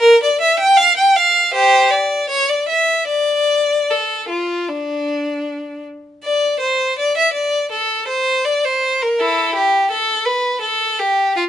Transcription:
violin
0.00 A#4
0.23 D5
0.41 E5
0.59 G5
0.77 F5
0.96 G5
1.16 F5
1.52 G4 C5
1.91 D5
2.29 C#5
2.49 D5
2.68 E5
3.08 D5
3.90 A4
4.29 F4
4.68 D4
6.24 D5
6.59 C5
6.98 D5
7.17 E5
7.33 D5
7.71 A4
8.07 C5
8.45 D5
8.65 C5
9.02 A#4
9.20 E4 A4
9.55 G4
9.91 A4
10.25 B4
10.61 A4
10.99 G4
11.36 F4

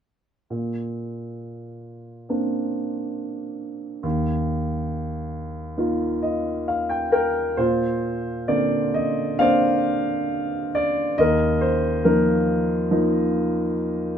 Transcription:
grand piano
0.50 A#2
2.29 A#3 C4 D4
4.03 D#2
5.77 A#3 D#4 F4
6.22 D#5
6.68 F5
6.89 G5
7.12 A#4 G5
7.57 A#2 F4 C5
8.48 D3 A#3 C4 D5
8.94 D#5
9.39 A#3 C4 D4 C5 D5 F5
10.75 D5
11.18 D#2 A#4 D#5
11.61 C5
12.04 F3 A#3 D#4 F4 A#4
12.91 F3 A#3 D#4

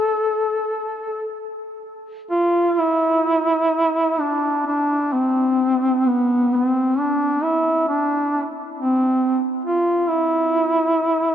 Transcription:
duduk
Already playing: A4
2.31 F4
2.80 E4
4.20 D4
4.66 D4
5.13 C4
6.07 B3
6.55 C4
6.99 D4
7.43 E4
7.88 D4
8.78 C4
9.65 F4
10.08 E4

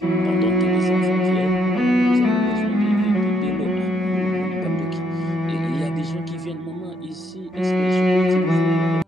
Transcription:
cello
0.05 F#3
1.77 B3
2.24 A3
2.71 G#3
3.14 F#3
3.63 F#3
4.63 E3
7.55 F#3
8.46 E3

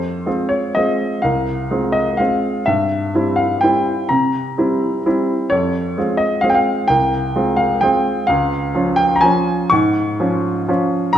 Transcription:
grand piano
Already playing: F2 C5
0.26 G#3 C4 F4
0.49 C#5
0.75 G#3 C4 F4 D#5
1.22 C2 F5
1.71 G#3 C4 F4
1.92 D#5
2.17 G#3 C4 F4 F5
2.66 G2 E5
3.14 G3 C4 E4
3.36 F5
3.61 G3 C4 E4 G5
4.09 C3 A#5
4.58 G3 C4 E4
5.06 G3 C4 E4
5.50 F2 C#5
5.98 G#3 C4 F4
6.17 D#5
6.41 G#3 C4 F4 F5
6.50 G5
6.55 F5
6.88 C2 G5
7.36 G#3 C4 F4
7.57 F5
7.81 G#3 C4 F4 G5
8.27 C#2 F5
8.75 F3 C#4 F4
8.96 G5
9.16 A#5
9.21 F3 C#4 F4 G#5
9.70 G#2 C#6
10.20 F3 C#4 F4
10.68 F3 C#4 F4
11.13 A#5

